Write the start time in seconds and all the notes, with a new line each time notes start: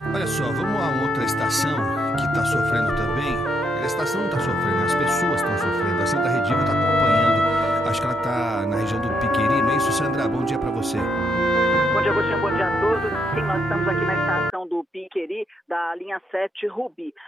Already playing: D2 G4
0.06 A2
0.24 A3
0.44 C#4
0.62 G4 A4
0.82 C#4
1.01 A3
1.20 A2
1.38 A3
1.58 C#4
1.78 G4 C#5
1.96 C#4 E5
2.14 D2 F5
2.33 A2
2.52 A3
2.70 D4
2.88 F4 D5
3.08 A4
3.26 F4
3.46 D4 A#4
3.62 F4 C5
3.83 A4
3.99 F4 A#4
4.17 D4
4.34 F1 F2 A4
4.52 F3
4.71 A3
4.90 D4
5.08 F4
5.27 D4
5.44 A3 G4
5.61 F3 A#4
5.80 A3 A4
5.98 D4
6.15 F4 F5
6.34 D4
6.50 G1 G2 E5
6.71 D3
6.88 A#3
7.07 D4
7.27 E4
7.44 A#4
7.63 D5
7.81 A#4
7.98 D5
8.18 A#4
8.36 E4
8.54 D4
8.73 A1 C#5
8.91 E2
9.10 G3
9.31 C#4
9.49 E4
9.67 G4
9.86 E4
10.05 C#4
10.24 E4
10.42 G4
10.61 E4
10.79 C#4
10.97 A#1 C5
11.17 F2
11.35 F3
11.55 A#3
11.73 G1
11.91 G2
12.10 E3 A#4
12.30 A#3
12.50 A1 A4
12.71 E2
12.91 E3 G4
13.12 G3 E4
13.32 D2 F4
13.54 A2
13.73 F3
13.94 A3
14.16 D4
14.36 A3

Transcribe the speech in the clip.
Olha só, vamos a outra estação que está sofrendo também. A estação não está sofrendo, né? as pessoas estão sofrendo. A Sandra Redivo está acompanhando. Acho que ela está na região do Piqueri, não é isso, Sandra? Bom dia para você. Bom dia, Agostinho. Bom dia a todos. Sim, nós estamos aqui na estação do Piqueri, da linha 7 Rubi.